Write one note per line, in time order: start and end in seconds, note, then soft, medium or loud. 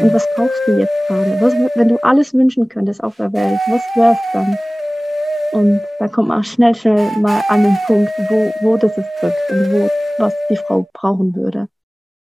0.00 0.39 D5 medium
0.38 0.83 C5 medium
0.82 1.28 D5 medium
1.28 1.39 D#5 medium
1.39 1.54 D5 medium
1.54 1.65 D#5 medium
1.65 2.10 D5 medium
3.36 3.46 F#5 medium
3.44 3.51 G5 medium
3.49 3.90 F#5 medium
3.89 4.25 G5 medium
4.23 4.54 F#5 medium
4.53 4.81 D#5 medium
4.80 5.25 D5 medium
5.25 5.37 D#5 medium
5.37 5.50 D5 medium
5.50 5.62 D#5 medium
5.62 6.06 D5 medium
6.99 7.14 A5 medium
7.14 7.15 A5 medium
7.29 7.42 A5 medium
7.40 7.55 G5 medium
7.54 7.66 F#5 medium
7.65 7.77 G5 medium
7.75 7.90 F#5 medium
7.88 9.19 D#5 medium
9.17 9.51 D5 medium
9.49 9.67 C5 medium
9.65 10.72 D5 medium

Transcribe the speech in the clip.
Und was brauchst du jetzt gerade? Was, wenn du alles wünschen könntest auf der Welt, was wär's dann? Und dann kommt man schnell, schnell mal an den Punkt, wo, wo das es drückt und wo was die Frau brauchen würde.